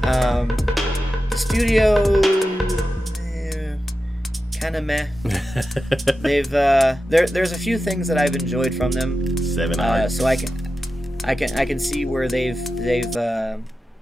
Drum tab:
HH |------------x-----------------------x-----------------------x-----------------------x-----------|------------x-----------------------x-----------------------x-----------------------x-----------|------------x-----------------------x-----------------------x-----------------------x-----------|------------x-----------------------x-----------------------x-----------------------x-----------|
SH |------x-----------------------------------------------------------------------------------x--x--|x--x--x-----------------------------------------------x-----------------------x-----------------|------x-----------------------------------------------------------------------------------x-----|------x-----------------------------------------------------------------------x-----------------|
SD |r-----------r-----------------r-----------r-----o-----r-----------------r-----------r-----------|r-----------------r-----------r-----------r-----o-----------r-----------r-----------r-----------|------------------------------------------------------------------------------------------------|------------------------------------------------------------------------------------------------|
BD |o-----------------o-----------------o-----------------------------------------------------------|o-----------------o-----------------o-----------------------------------------------------------|------------------------------------------------------------------------------------------------|------------------------------------------------------------------------------------------------|

HH |------------x-----------------------x-----------------------x-----------------------x-----------|------------x-----------------------x-----------------------x---x---x---------------x-----------|------------x-----------------------x-----------------------x-----------------------------------|------------x-----------------------x-----------------------x-----------------------x-----------|
SH |------x-----------------------------------------------------------------------------------x-----|------x-----------------------------------------------x-----------------------------------------|------x-----------------------------------------------------------------------------------x-----|------x-----------------------------------------------------------------------x-----------------|
SD |------------------------------------------------------------------------------------------------|------------------------------------------------------------------------------------------------|------------------------------------------------------------------------------------------------|------------------------------------------------------------------------------------------------|
BD |------------------------------------------------------------------------------------------------|------------------------------------------------------------------------------------------------|------------------------------------------------------------------------------------------------|------------------------------------------------------------------------------------------------|

HH |------------x-----------------------x-----------------------x-----------------------x-----------|
SH |------x-----------------------------------------------------------------------------------------|
SD |------------------------------------------------------------------------------------------------|
BD |------------------------------------------------------------------------------------------------|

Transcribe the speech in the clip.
Um, the studio, eh, kind of meh. They've uh, there there's a few things that I've enjoyed from them. Seven Uh, so I can, I can I can see where they've they've uh,